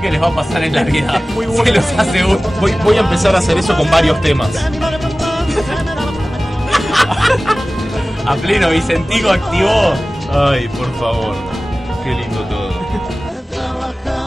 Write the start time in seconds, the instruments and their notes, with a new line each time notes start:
Already playing: analog synth pad D#3 A#3 G5, steel-string acoustic guitar A#3 D#4 G4, clean electric guitar G4
0.11 fingered electric bass G1, steel-string acoustic guitar G3 A#3 D#4 G4, clean electric guitar A#4, kick, closed hi-hat, tambourine
0.30 steel-string acoustic guitar A#3 D#4 G4, clean electric guitar A#4, kick, snare, closed hi-hat
0.40 clean electric guitar G4
0.50 steel-string acoustic guitar G3 A#3 D#4 G4, clean electric guitar G4 G#4, snare, closed hi-hat, tambourine
0.69 fingered electric bass D#2, steel-string acoustic guitar D#4 G4, clean electric guitar F4, closed hi-hat, tambourine
0.73 steel-string acoustic guitar A#3
0.89 fingered electric bass G2, steel-string acoustic guitar G3 A#3 D#4 G4, clean electric guitar A#4, kick, closed hi-hat, tambourine
1.08 fingered electric bass A#2, steel-string acoustic guitar A#3 D#4 G4, clean electric guitar D#4, closed hi-hat, tambourine
1.28 fingered electric bass A#1, steel-string acoustic guitar G3 A#3 D#4 G4, clean electric guitar G4, snare, tambourine
1.48 fingered electric bass G1, steel-string acoustic guitar A#3 D#4 G4, mid tom, tambourine
1.58 floor tom
1.67 fingered electric bass F1, steel-string acoustic guitar F2 C3 F3 G#3 C4 G#4, analog synth pad C3 F3 G#3 F4, clean electric guitar A#4 F5, kick, closed hi-hat
1.87 steel-string acoustic guitar F3 G#3 C4 G#4, clean electric guitar G#4, snare, closed hi-hat, tambourine
2.06 fingered electric bass C2, steel-string acoustic guitar F3 G#3 C4 G#4, clean electric guitar G#4 F5, snare, closed hi-hat, tambourine
2.26 fingered electric bass G#1, steel-string acoustic guitar F3 G#3 C4 G#4, clean electric guitar A#4, kick, closed hi-hat, tambourine
2.44 fingered electric bass F2, steel-string acoustic guitar F2 C3 F3 G#3 C4, clean electric guitar C5, kick, closed hi-hat, tambourine
2.49 steel-string acoustic guitar G#4
2.66 fingered electric bass F1, steel-string acoustic guitar F3 G#3 C4 G#4, clean electric guitar C5, kick, closed hi-hat, tambourine
2.83 fingered electric bass G1, steel-string acoustic guitar F3 G#3 C4, clean electric guitar A#4, snare, closed hi-hat, tambourine
2.88 steel-string acoustic guitar G#4
3.05 fingered electric bass G1, steel-string acoustic guitar F3 G#3 C4 G#4, clean electric guitar G#4, kick, closed hi-hat, tambourine
3.23 fingered electric bass F1, steel-string acoustic guitar F2 C3 F3 G#3 C4 G#4, clean electric guitar A#4, kick, closed hi-hat, tambourine
3.44 steel-string acoustic guitar F3 G#3 C4 G#4, clean electric guitar G#4, kick, snare, closed hi-hat, tambourine
3.53 clean electric guitar G4
3.62 fingered electric bass C2, steel-string acoustic guitar F3 G#3 C4 G#4, clean electric guitar G#4, snare, closed hi-hat, tambourine
3.82 fingered electric bass C2, steel-string acoustic guitar F3 G#3 C4 G#4, clean electric guitar A#4, closed hi-hat, tambourine
4.02 steel-string acoustic guitar F2 C3 F3 G#3 C4 G#4, fingered electric bass F2, clean electric guitar C5, kick, closed hi-hat, tambourine
4.22 fingered electric bass F1, steel-string acoustic guitar F3 G#3 C4 G#4, clean electric guitar C5, closed hi-hat, tambourine
4.42 fingered electric bass G#1, steel-string acoustic guitar F3 G#3 C4 G#4, clean electric guitar G4, snare, closed hi-hat, tambourine
4.61 fingered electric bass C2, analog synth pad D#3 G3 D#4, steel-string acoustic guitar C4 D#4 G4, kick, closed hi-hat, tambourine
4.80 steel-string acoustic guitar C3 D#3 C4 D#4 G4, clean electric guitar A#4 D#5, closed hi-hat, tambourine
5.00 steel-string acoustic guitar C4 D#4 G4, clean electric guitar G#4, closed hi-hat, tambourine
5.19 fingered electric bass G1, steel-string acoustic guitar D#3 C4 D#4, clean electric guitar G#4 D#5, snare, closed hi-hat, tambourine
5.24 steel-string acoustic guitar G4
5.39 fingered electric bass C2, steel-string acoustic guitar C4 D#4 G4, clean electric guitar A#4, kick, closed hi-hat, tambourine
5.59 steel-string acoustic guitar C3 D#3 C4 D#4 G4, fingered electric bass C3, clean electric guitar C5, kick, closed hi-hat, tambourine
5.78 fingered electric bass D#2, steel-string acoustic guitar C4 D#4 G4, clean electric guitar C5, kick, closed hi-hat, tambourine
5.98 fingered electric bass C2, steel-string acoustic guitar D#3 C4 D#4, clean electric guitar A#4, snare, closed hi-hat, tambourine
6.02 steel-string acoustic guitar G4
6.08 clean electric guitar A#4
6.18 fingered electric bass G1, steel-string acoustic guitar C4 D#4 G4, clean electric guitar G4 G#4, kick, closed hi-hat, tambourine
6.27 clean electric guitar A#4
6.32 clean electric guitar G#4
6.38 fingered electric bass G#1, steel-string acoustic guitar G#2 D#3 G#3 C4 D#4 G#4, analog synth pad G#3, clean electric guitar A#4, kick, closed hi-hat, tambourine
6.58 steel-string acoustic guitar G#3 C4 D#4 G#4, clean electric guitar G#4, kick, snare, closed hi-hat, tambourine
6.78 fingered electric bass D#2, steel-string acoustic guitar G#3 C4 D#4 G#4, clean electric guitar G#4, snare, closed hi-hat, tambourine
6.98 fingered electric bass G#2, steel-string acoustic guitar G#3 C4 D#4 G#4, clean electric guitar A#4, closed hi-hat, tambourine
7.18 steel-string acoustic guitar G#2 D#3 G#3 C4 D#4 G#4, fingered electric bass G#2, kick, snare, tambourine
7.37 fingered electric bass C3, steel-string acoustic guitar G#3 C4 D#4 G#4, clean electric guitar C5, snare, tambourine
7.56 fingered electric bass C2, steel-string acoustic guitar G#3 C4 D#4 G#4, clean electric guitar G#4 C5, snare, tambourine
7.68 snare
7.76 fingered electric bass G1, steel-string acoustic guitar G#3 C4 D#4 G#4, snare, tambourine
7.88 snare
7.95 fingered electric bass G#1, steel-string acoustic guitar G#3 C4 D#4 A#4, clean electric guitar A#4, kick, crash
8.11 clean electric guitar A#4
8.16 steel-string acoustic guitar C4 D#4 A#4, clean electric guitar G#4, snare, closed hi-hat
8.35 fingered electric bass D#2, steel-string acoustic guitar G#3 C4 D#4 A#4, clean electric guitar G#4, snare, closed hi-hat
8.55 fingered electric bass C2, steel-string acoustic guitar C4 D#4 A#4, clean electric guitar A#4, kick, closed hi-hat
8.75 fingered electric bass G#2, steel-string acoustic guitar G#3 C4 D#4 A#4, clean electric guitar G#4, kick, closed hi-hat
8.94 fingered electric bass G#1, steel-string acoustic guitar C4 D#4 A#4, clean electric guitar C5, kick, closed hi-hat
9.13 fingered electric bass A#1, steel-string acoustic guitar G#3 C4 D#4 A#4, clean electric guitar A#4, snare, closed hi-hat
9.33 fingered electric bass G1, steel-string acoustic guitar C4 D#4 A#4, clean electric guitar G4, kick, closed hi-hat
9.53 fingered electric bass G#1, steel-string acoustic guitar G#3 C4 D#4 A#4, clean electric guitar A#4, kick, closed hi-hat
9.74 steel-string acoustic guitar C4 D#4 A#4, clean electric guitar G#4, kick, closed hi-hat
9.94 fingered electric bass D#2, steel-string acoustic guitar G#3 C4 D#4 A#4, clean electric guitar G#4, snare, closed hi-hat
10.13 fingered electric bass D#2, steel-string acoustic guitar C4 D#4 A#4, clean electric guitar A#4, closed hi-hat
10.33 fingered electric bass G#2, steel-string acoustic guitar G#3 C4 D#4 A#4, clean electric guitar F4, kick, closed hi-hat
10.53 fingered electric bass G#1, steel-string acoustic guitar C4 D#4 A#4, clean electric guitar C5, closed hi-hat
10.72 fingered electric bass A#1, steel-string acoustic guitar G#3 C4 D#4 A#4, clean electric guitar G#4, snare, closed hi-hat
10.86 clean electric guitar C5
10.91 fingered electric bass D#1, steel-string acoustic guitar C4 D#4 A#4, clean electric guitar A#4, closed hi-hat
11.12 fingered electric bass F#1, steel-string acoustic guitar F#2 C#3 F#3 A#3 C#4 F#4, clean electric guitar A#4, kick, closed hi-hat
11.32 steel-string acoustic guitar F#3 A#3 C#4 F#4, clean electric guitar G#4, snare, closed hi-hat
11.51 fingered electric bass C#2, steel-string acoustic guitar F#2 C#3 F#3 A#3 C#4 F#4, clean electric guitar G#4, snare, closed hi-hat
11.71 fingered electric bass A#1, steel-string acoustic guitar F#3 A#3 C#4 F#4, clean electric guitar A#4, kick, closed hi-hat
11.89 fingered electric bass F#2, steel-string acoustic guitar F#3 A#3 C#4, clean electric guitar A#4, kick, closed hi-hat
11.94 steel-string acoustic guitar F#4
12.11 fingered electric bass F#1, steel-string acoustic guitar F#3 A#3 C#4 F#4, clean electric guitar C5, kick, closed hi-hat
12.19 clean electric guitar G#4
12.30 fingered electric bass G#1, steel-string acoustic guitar F#2 C#3 F#3 A#3 C#4 F#4, clean electric guitar A#4, snare, closed hi-hat
12.49 fingered electric bass F1, steel-string acoustic guitar F#3 A#3 C#4 F#4, clean electric guitar F#4 G#4, kick, closed hi-hat
12.69 fingered electric bass F#1, steel-string acoustic guitar F#2 C#3 F#3 A#3 C#4 F#4, clean electric guitar A#4, kick, closed hi-hat
12.90 steel-string acoustic guitar F#3 A#3 C#4 F#4, clean electric guitar G#4, kick, closed hi-hat
13.09 fingered electric bass C#2, steel-string acoustic guitar F#2 C#3 F#3 A#3 C#4 F#4, clean electric guitar G#4 A#4, snare, closed hi-hat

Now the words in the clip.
que les va a pasar en la vida. Muy bueno. Se los aseguro. Voy, voy a empezar a hacer eso con varios temas. A pleno, Vicentico activó. Ay, por favor. Qué lindo todo.